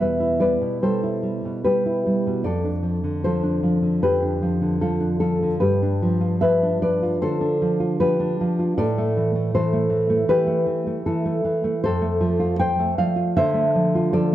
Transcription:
Already playing: E2 B2
0.00 G3 B4 E5
0.20 E4
0.40 G3 B4 D5
0.61 B2
0.82 G3 A4 C5
1.03 E4
1.23 G3
1.45 B2
1.64 G3 G4 B4
1.86 E4
2.06 G3
2.27 B2
2.44 F2 A4 D5
2.64 D4
2.83 F3
3.04 D3
3.24 F3 A4 C5
3.43 D4
3.63 F3
3.82 D3
4.02 F2 G4 B4
4.22 D4
4.42 F3
4.62 D3
4.81 F3 F4 A4
5.00 D4
5.20 F3 F4 A4
5.43 D3
5.60 G2 G4 B4
5.82 D4
6.02 F3
6.21 F4
6.41 F3 B4 E5
6.63 D4
6.82 F3 B4 D5
7.03 F4
7.21 D3 A4 C5
7.41 D4
7.62 F3
7.80 F4
8.00 F3 G4 B4
8.20 D4
8.41 F3
8.59 F4
8.77 A2 A4 D5
8.98 A3
9.17 E3
9.35 A3
9.55 E3 A4 C5
9.73 A3
9.90 E3
10.10 A3
10.28 E3 G4 B4
10.47 A3
10.66 E3
10.87 A3
11.06 E3 E4 A4
11.26 A3
11.45 E3
11.64 A3
11.84 F2 A4 C5
12.02 A3
12.21 F3
12.40 F4
12.59 F3 C5 G5
12.79 A3
12.98 F3 D5 F5
13.16 F4
13.37 D3 C5 E5
13.54 A3
13.75 F3
13.95 F4
14.13 F3 A4 D5

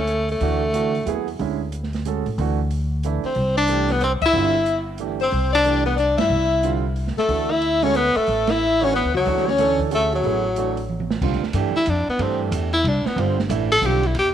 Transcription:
Already playing: D2
0.00 A3
0.07 closed hi-hat
0.28 A3, open hi-hat
0.40 D2 E3 A3 D4 F#4, open hi-hat
0.73 E3 A3 D4 F#4, closed hi-hat
0.95 open hi-hat
1.06 D#2 F#3 B3 E4 G#4, closed hi-hat
1.28 open hi-hat
1.39 D2 D3 G#3 C#4 E4, open hi-hat
1.72 closed hi-hat
1.83 snare
1.93 snare, open hi-hat
2.05 G#3 C#4 F#4 A4, closed hi-hat
2.26 A2, open hi-hat
2.38 D2 E3 A3 D4 F#4, open hi-hat
2.71 open hi-hat
3.03 E3 A3 D4 E4, closed hi-hat
3.24 C4 C5, muted upright bass stroke, open hi-hat
3.35 C2, open hi-hat
3.57 D4 D5
3.67 E3 A3 D4 G4, closed hi-hat
3.88 B3 B4, snare, open hi-hat
4.00 C4 C5, closed hi-hat
4.21 E4 E5, muted upright bass stroke, kick, ride
4.33 G1 D3 G3 C4 F4
4.66 closed hi-hat
4.98 E3 A3 D4 G4, closed hi-hat
5.20 C4 C5, open hi-hat
5.31 C2, open hi-hat
5.53 D4 D5
5.64 E3 A3 D4 G4, closed hi-hat
5.85 B3 B4, open hi-hat
5.96 D4 D5, closed hi-hat
6.17 G2 E4 E5, snare, ride
6.30 C2
6.63 D3 G3 C4 F4, closed hi-hat
6.96 open hi-hat
7.07 snare
7.17 A3 A4, muted upright bass stroke, snare
7.28 D2 E3 A3 D4 F#4, open hi-hat
7.51 E4 E5
7.62 closed hi-hat
7.82 G#3 C#4 F#4 A4 C#5, open hi-hat
7.94 B3 B4, closed hi-hat
8.15 A3 A4, muted upright bass stroke, open hi-hat
8.26 A1, open hi-hat
8.47 E4 E5, snare, ride
8.80 E3 A3 C#4 D4 F#4 C#5, open hi-hat
8.92 B3 B4, open hi-hat
9.04 D2
9.14 C#2 F#3 F#4
9.26 D2 E3 A3 D4 F#4, open hi-hat
9.37 snare
9.46 C#5, snare
9.50 C#4
9.58 E3 A3 D4 A4, snare, closed hi-hat
9.79 kick, open hi-hat
9.91 A3 C#4 F#4 G#4 A4, closed hi-hat
10.12 F#3 F#4, open hi-hat
10.24 A1 F#3 B3 E4 G#4, open hi-hat
10.56 E3 A3 D4 F#4, closed hi-hat
10.77 open hi-hat
10.89 high tom
11.00 high tom
11.11 snare
11.21 C2 D3 G3 C4 F4, kick, crash
11.33 snare
11.42 muted upright bass stroke, snare
11.53 G2 E3 A3 D4 G4, hi-hat pedal, ride
11.75 E4, muted upright bass stroke
11.86 F2 D4, hi-hat pedal, ride
12.08 B3, muted upright bass stroke
12.19 G2 E3 A3 C4 D4 G4, ride
12.51 E2, hi-hat pedal, ride
12.73 E4, ride
12.84 C2 D4, ride
13.06 B3, muted upright bass stroke, snare
13.16 G1 D3 G3 C4 F4, ride
13.21 C4
13.39 snare
13.49 A1 E3 A3 D4 E4, hi-hat pedal, ride
13.72 A4
13.82 B1 D3 G3 C4 F4, hi-hat pedal, ride
13.86 G4
14.03 E4, ride
14.15 E2, ride
14.19 G4

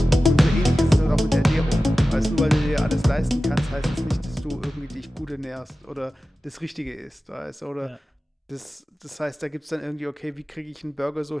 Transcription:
0.12 B3, kick, closed hi-hat
0.25 E1 E4, closed hi-hat
0.39 B1 E3, kick, snare, closed hi-hat
0.52 G#3
0.65 E1 B3, closed hi-hat
0.79 E1 E4, closed hi-hat
0.92 A1 C#3, kick, closed hi-hat
1.05 A1 E3
1.18 A3, closed hi-hat
1.32 A1 C#4, closed hi-hat
1.45 A1 C#3, kick, snare, closed hi-hat
1.58 E3
1.72 A1 A3, closed hi-hat
1.85 A1 C#4, closed hi-hat
1.98 A1 C#3, kick, snare, closed hi-hat
2.11 A2 E3, closed hi-hat
2.25 A3, closed hi-hat
2.38 C#2 C#4, closed hi-hat
2.51 E1 C#3, kick, snare, closed hi-hat
2.65 E3
2.78 A1 A3, closed hi-hat
2.91 A1 C#4, closed hi-hat
3.04 B1 E3, kick, closed hi-hat
3.17 B1 F#3
3.31 B3, closed hi-hat
3.44 B1 E4, closed hi-hat
3.57 F#1 E3, kick, snare, closed hi-hat
3.71 F#3
3.84 B1 B3, snare, closed hi-hat
3.97 B1 E4, closed hi-hat
4.10 B1 E3, kick, closed hi-hat
4.24 B1 F#3, closed hi-hat
4.37 B3, kick, closed hi-hat
4.50 B1 E4, closed hi-hat
4.63 F#1 E3, kick, snare, closed hi-hat
4.77 F#3
4.90 B1 B3, closed hi-hat
5.03 B1 E4, closed hi-hat
5.16 F#1 C#3, kick, closed hi-hat
5.30 F#1 F#3, closed hi-hat
5.43 A3, closed hi-hat
5.56 F#1 C#4, closed hi-hat
5.70 F#1 C#3, kick, snare, closed hi-hat
5.83 F#3, closed hi-hat
5.96 F#1 A3, closed hi-hat
6.09 F#1 C#4, closed hi-hat
6.23 F#2 C#3, kick, snare, closed hi-hat
6.36 F#1 F#3, closed hi-hat
6.49 F#4, closed hi-hat
6.63 F#1 C#3, closed hi-hat
6.76 F#1, kick, snare, closed hi-hat
6.89 A3
7.02 F#1 C#3, closed hi-hat
7.16 F#1 A4, closed hi-hat

